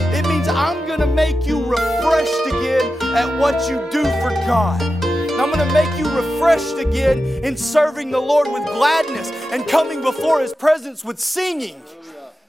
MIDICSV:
0, 0, Header, 1, 5, 480
1, 0, Start_track
1, 0, Key_signature, -2, "major"
1, 0, Tempo, 508044
1, 1409, Time_signature, 3, 2, 24, 8
1, 6195, Tempo, 519031
1, 9875, End_track
2, 0, Start_track
2, 0, Title_t, "Mandolin"
2, 0, Program_c, 0, 25
2, 0, Note_on_c, 0, 72, 76
2, 226, Note_off_c, 0, 72, 0
2, 229, Note_on_c, 0, 74, 91
2, 449, Note_off_c, 0, 74, 0
2, 461, Note_on_c, 0, 72, 68
2, 1161, Note_off_c, 0, 72, 0
2, 1668, Note_on_c, 0, 77, 95
2, 1876, Note_off_c, 0, 77, 0
2, 1907, Note_on_c, 0, 75, 67
2, 1973, Note_off_c, 0, 75, 0
2, 1991, Note_on_c, 0, 75, 64
2, 2054, Note_off_c, 0, 75, 0
2, 2073, Note_on_c, 0, 75, 71
2, 2128, Note_off_c, 0, 75, 0
2, 2139, Note_on_c, 0, 75, 68
2, 2186, Note_off_c, 0, 75, 0
2, 2197, Note_on_c, 0, 75, 70
2, 2246, Note_off_c, 0, 75, 0
2, 2257, Note_on_c, 0, 75, 59
2, 2319, Note_off_c, 0, 75, 0
2, 2364, Note_on_c, 0, 74, 73
2, 2436, Note_off_c, 0, 74, 0
2, 2642, Note_on_c, 0, 72, 75
2, 2700, Note_off_c, 0, 72, 0
2, 2839, Note_on_c, 0, 70, 81
2, 3822, Note_on_c, 0, 67, 60
2, 3837, Note_off_c, 0, 70, 0
2, 3891, Note_off_c, 0, 67, 0
2, 3901, Note_on_c, 0, 67, 46
2, 3965, Note_off_c, 0, 67, 0
2, 3976, Note_on_c, 0, 67, 47
2, 4044, Note_off_c, 0, 67, 0
2, 4060, Note_on_c, 0, 67, 43
2, 4105, Note_off_c, 0, 67, 0
2, 4116, Note_on_c, 0, 67, 58
2, 4159, Note_off_c, 0, 67, 0
2, 4170, Note_on_c, 0, 67, 49
2, 4233, Note_off_c, 0, 67, 0
2, 4533, Note_on_c, 0, 70, 70
2, 4594, Note_off_c, 0, 70, 0
2, 4743, Note_on_c, 0, 72, 83
2, 4991, Note_off_c, 0, 72, 0
2, 4994, Note_on_c, 0, 74, 90
2, 5209, Note_off_c, 0, 74, 0
2, 5233, Note_on_c, 0, 72, 74
2, 5273, Note_off_c, 0, 72, 0
2, 5284, Note_on_c, 0, 72, 54
2, 5369, Note_off_c, 0, 72, 0
2, 5380, Note_on_c, 0, 72, 67
2, 5456, Note_off_c, 0, 72, 0
2, 5467, Note_on_c, 0, 72, 64
2, 5515, Note_off_c, 0, 72, 0
2, 5527, Note_on_c, 0, 72, 66
2, 5578, Note_off_c, 0, 72, 0
2, 5589, Note_on_c, 0, 72, 60
2, 5654, Note_off_c, 0, 72, 0
2, 5712, Note_on_c, 0, 70, 70
2, 6636, Note_off_c, 0, 70, 0
2, 7946, Note_on_c, 0, 68, 57
2, 8130, Note_off_c, 0, 68, 0
2, 8147, Note_on_c, 0, 75, 61
2, 8379, Note_off_c, 0, 75, 0
2, 8398, Note_on_c, 0, 73, 74
2, 8452, Note_off_c, 0, 73, 0
2, 8484, Note_on_c, 0, 73, 53
2, 8515, Note_off_c, 0, 73, 0
2, 8526, Note_on_c, 0, 73, 62
2, 8580, Note_off_c, 0, 73, 0
2, 8612, Note_on_c, 0, 73, 47
2, 8663, Note_off_c, 0, 73, 0
2, 8697, Note_on_c, 0, 73, 48
2, 8744, Note_off_c, 0, 73, 0
2, 8755, Note_on_c, 0, 73, 45
2, 8813, Note_off_c, 0, 73, 0
2, 8840, Note_on_c, 0, 73, 55
2, 8891, Note_off_c, 0, 73, 0
2, 8910, Note_on_c, 0, 73, 54
2, 8955, Note_off_c, 0, 73, 0
2, 8998, Note_on_c, 0, 72, 50
2, 9041, Note_off_c, 0, 72, 0
2, 9083, Note_on_c, 0, 70, 56
2, 9143, Note_off_c, 0, 70, 0
2, 9155, Note_on_c, 0, 70, 33
2, 9223, Note_off_c, 0, 70, 0
2, 9234, Note_on_c, 0, 70, 34
2, 9305, Note_off_c, 0, 70, 0
2, 9332, Note_on_c, 0, 70, 31
2, 9386, Note_off_c, 0, 70, 0
2, 9400, Note_on_c, 0, 70, 34
2, 9450, Note_off_c, 0, 70, 0
2, 9469, Note_on_c, 0, 70, 33
2, 9510, Note_off_c, 0, 70, 0
2, 9521, Note_on_c, 0, 70, 40
2, 9577, Note_off_c, 0, 70, 0
2, 9597, Note_on_c, 0, 70, 36
2, 9640, Note_off_c, 0, 70, 0
2, 9651, Note_on_c, 0, 70, 43
2, 9722, Note_off_c, 0, 70, 0
2, 9875, End_track
3, 0, Start_track
3, 0, Title_t, "Nylon-string guitar"
3, 0, Program_c, 1, 24
3, 0, Note_on_c, 1, 53, 57
3, 425, Note_off_c, 1, 53, 0
3, 427, Note_on_c, 1, 63, 44
3, 436, Note_on_c, 1, 65, 39
3, 441, Note_on_c, 1, 69, 46
3, 819, Note_off_c, 1, 63, 0
3, 824, Note_off_c, 1, 65, 0
3, 827, Note_off_c, 1, 69, 0
3, 926, Note_on_c, 1, 63, 41
3, 929, Note_on_c, 1, 65, 40
3, 935, Note_on_c, 1, 69, 55
3, 1314, Note_off_c, 1, 63, 0
3, 1316, Note_off_c, 1, 65, 0
3, 1318, Note_off_c, 1, 69, 0
3, 1402, Note_on_c, 1, 58, 55
3, 1876, Note_off_c, 1, 58, 0
3, 1881, Note_on_c, 1, 65, 43
3, 1884, Note_on_c, 1, 70, 38
3, 1891, Note_on_c, 1, 74, 41
3, 2272, Note_off_c, 1, 65, 0
3, 2275, Note_off_c, 1, 70, 0
3, 2276, Note_off_c, 1, 74, 0
3, 2380, Note_on_c, 1, 65, 43
3, 2382, Note_on_c, 1, 70, 42
3, 2383, Note_on_c, 1, 74, 54
3, 2763, Note_off_c, 1, 65, 0
3, 2763, Note_off_c, 1, 74, 0
3, 2764, Note_off_c, 1, 70, 0
3, 2854, Note_on_c, 1, 60, 63
3, 3318, Note_on_c, 1, 70, 40
3, 3322, Note_off_c, 1, 60, 0
3, 3324, Note_on_c, 1, 72, 36
3, 3328, Note_on_c, 1, 76, 45
3, 3709, Note_off_c, 1, 70, 0
3, 3713, Note_off_c, 1, 72, 0
3, 3716, Note_off_c, 1, 76, 0
3, 3804, Note_on_c, 1, 70, 44
3, 3809, Note_on_c, 1, 72, 44
3, 3809, Note_on_c, 1, 76, 51
3, 4189, Note_off_c, 1, 70, 0
3, 4190, Note_off_c, 1, 76, 0
3, 4192, Note_off_c, 1, 72, 0
3, 4278, Note_on_c, 1, 53, 63
3, 4742, Note_off_c, 1, 53, 0
3, 4747, Note_on_c, 1, 62, 39
3, 4754, Note_on_c, 1, 70, 48
3, 4756, Note_on_c, 1, 65, 37
3, 5135, Note_off_c, 1, 62, 0
3, 5136, Note_off_c, 1, 70, 0
3, 5139, Note_off_c, 1, 65, 0
3, 5234, Note_on_c, 1, 53, 67
3, 5699, Note_off_c, 1, 53, 0
3, 5711, Note_on_c, 1, 58, 68
3, 6179, Note_off_c, 1, 58, 0
3, 6192, Note_on_c, 1, 67, 39
3, 6197, Note_on_c, 1, 70, 38
3, 6200, Note_on_c, 1, 74, 46
3, 6577, Note_off_c, 1, 67, 0
3, 6578, Note_off_c, 1, 70, 0
3, 6582, Note_off_c, 1, 74, 0
3, 6664, Note_on_c, 1, 67, 46
3, 6670, Note_on_c, 1, 70, 37
3, 6675, Note_on_c, 1, 74, 50
3, 7055, Note_off_c, 1, 67, 0
3, 7059, Note_off_c, 1, 70, 0
3, 7061, Note_off_c, 1, 74, 0
3, 7161, Note_on_c, 1, 58, 45
3, 7627, Note_off_c, 1, 58, 0
3, 7627, Note_on_c, 1, 68, 34
3, 7633, Note_on_c, 1, 73, 37
3, 7634, Note_on_c, 1, 70, 26
3, 8017, Note_off_c, 1, 68, 0
3, 8021, Note_off_c, 1, 73, 0
3, 8022, Note_off_c, 1, 70, 0
3, 8115, Note_on_c, 1, 68, 35
3, 8121, Note_on_c, 1, 73, 35
3, 8122, Note_on_c, 1, 70, 33
3, 8504, Note_off_c, 1, 68, 0
3, 8505, Note_off_c, 1, 70, 0
3, 8506, Note_off_c, 1, 73, 0
3, 8590, Note_on_c, 1, 58, 44
3, 9060, Note_off_c, 1, 58, 0
3, 9062, Note_on_c, 1, 68, 36
3, 9069, Note_on_c, 1, 70, 31
3, 9074, Note_on_c, 1, 73, 38
3, 9451, Note_off_c, 1, 68, 0
3, 9456, Note_off_c, 1, 70, 0
3, 9458, Note_off_c, 1, 73, 0
3, 9544, Note_on_c, 1, 68, 38
3, 9547, Note_on_c, 1, 70, 37
3, 9550, Note_on_c, 1, 73, 44
3, 9875, Note_off_c, 1, 68, 0
3, 9875, Note_off_c, 1, 70, 0
3, 9875, Note_off_c, 1, 73, 0
3, 9875, End_track
4, 0, Start_track
4, 0, Title_t, "Violin"
4, 0, Program_c, 2, 40
4, 0, Note_on_c, 2, 63, 59
4, 190, Note_off_c, 2, 63, 0
4, 211, Note_on_c, 2, 65, 62
4, 418, Note_off_c, 2, 65, 0
4, 436, Note_on_c, 2, 63, 53
4, 1148, Note_off_c, 2, 63, 0
4, 1690, Note_on_c, 2, 69, 64
4, 1888, Note_off_c, 2, 69, 0
4, 1921, Note_on_c, 2, 70, 72
4, 2357, Note_off_c, 2, 70, 0
4, 2387, Note_on_c, 2, 65, 76
4, 2502, Note_off_c, 2, 65, 0
4, 2652, Note_on_c, 2, 63, 60
4, 2748, Note_off_c, 2, 63, 0
4, 2878, Note_on_c, 2, 64, 67
4, 3790, Note_off_c, 2, 64, 0
4, 3855, Note_on_c, 2, 58, 59
4, 4278, Note_off_c, 2, 58, 0
4, 4543, Note_on_c, 2, 62, 54
4, 4641, Note_off_c, 2, 62, 0
4, 4771, Note_on_c, 2, 65, 67
4, 5007, Note_off_c, 2, 65, 0
4, 5029, Note_on_c, 2, 65, 83
4, 5227, Note_off_c, 2, 65, 0
4, 5255, Note_on_c, 2, 65, 65
4, 5690, Note_off_c, 2, 65, 0
4, 5740, Note_on_c, 2, 62, 57
4, 6650, Note_off_c, 2, 62, 0
4, 7926, Note_on_c, 2, 60, 51
4, 8119, Note_off_c, 2, 60, 0
4, 8138, Note_on_c, 2, 68, 60
4, 8374, Note_off_c, 2, 68, 0
4, 8415, Note_on_c, 2, 65, 45
4, 8951, Note_off_c, 2, 65, 0
4, 8977, Note_on_c, 2, 63, 43
4, 9025, Note_off_c, 2, 63, 0
4, 9084, Note_on_c, 2, 61, 41
4, 9781, Note_off_c, 2, 61, 0
4, 9875, End_track
5, 0, Start_track
5, 0, Title_t, "Upright bass"
5, 0, Program_c, 3, 32
5, 0, Note_on_c, 3, 41, 78
5, 582, Note_off_c, 3, 41, 0
5, 929, Note_on_c, 3, 35, 81
5, 1412, Note_off_c, 3, 35, 0
5, 1412, Note_on_c, 3, 34, 74
5, 2040, Note_off_c, 3, 34, 0
5, 2373, Note_on_c, 3, 41, 80
5, 2865, Note_off_c, 3, 41, 0
5, 2865, Note_on_c, 3, 36, 86
5, 3487, Note_off_c, 3, 36, 0
5, 3817, Note_on_c, 3, 40, 91
5, 4285, Note_off_c, 3, 40, 0
5, 4285, Note_on_c, 3, 41, 79
5, 4903, Note_off_c, 3, 41, 0
5, 5232, Note_on_c, 3, 41, 76
5, 5714, Note_off_c, 3, 41, 0
5, 5714, Note_on_c, 3, 34, 72
5, 6198, Note_off_c, 3, 34, 0
5, 6464, Note_on_c, 3, 38, 75
5, 6658, Note_off_c, 3, 38, 0
5, 6674, Note_on_c, 3, 36, 80
5, 6911, Note_off_c, 3, 36, 0
5, 6941, Note_on_c, 3, 34, 63
5, 7138, Note_off_c, 3, 34, 0
5, 9875, End_track
0, 0, End_of_file